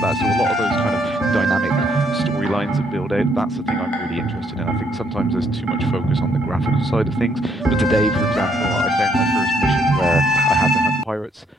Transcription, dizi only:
0.00 0.23 A5 medium
0.22 0.46 G5 medium
0.45 0.73 F5 medium
0.71 1.20 D5 medium
1.21 1.73 C5 medium
1.71 1.79 D5 medium
1.78 1.85 F5 medium
1.83 2.45 D5 medium
7.60 7.67 D5 medium
7.66 8.16 C5 medium
8.14 8.41 D5 medium
8.39 8.90 F5 medium
8.89 9.12 G5 medium
9.13 9.56 A5 medium
9.56 9.64 A5 medium
9.62 9.91 G5 medium
9.92 10.01 C6 medium
10.00 11.03 A5 loud

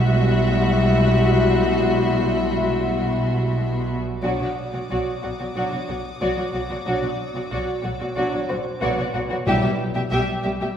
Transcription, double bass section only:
0.00 3.99 B1 medium
4.24 4.30 B1 soft
4.91 4.97 B1 soft
5.24 5.30 B1 soft
5.56 5.63 B1 soft
5.89 5.95 B1 soft
6.21 6.28 B1 soft
6.54 6.61 B1 soft
6.87 6.93 B1 soft
7.51 7.58 B1 medium
7.84 7.91 B1 soft
8.16 8.23 B1 medium
8.49 8.56 B1 soft
8.82 8.88 B1 medium
9.14 9.21 B1 soft
9.47 9.53 B1 medium
10.11 10.18 B1 medium
10.44 10.51 B1 soft

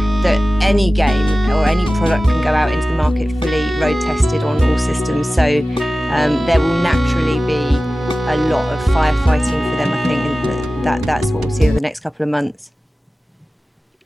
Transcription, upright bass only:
0.00 1.82 G#1 medium
1.85 2.22 A1 medium
2.24 4.16 B1 medium
4.20 4.57 A1 medium
4.59 6.55 B1 medium
6.55 6.91 A1 medium
6.93 8.83 B1 loud
8.87 9.23 A1 medium
9.26 11.18 B1 loud
11.22 11.59 G#1 medium
11.62 11.78 A1 loud

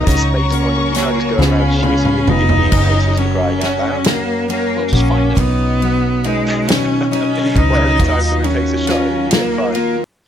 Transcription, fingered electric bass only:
0.07 1.35 C#2 loud
1.39 2.24 C#2 medium
2.28 2.70 F1 medium
2.72 4.89 F#1 loud
4.92 5.34 A#1 medium
5.37 7.52 B1 loud
7.55 7.97 C#2 medium
7.99 10.04 D#2 loud

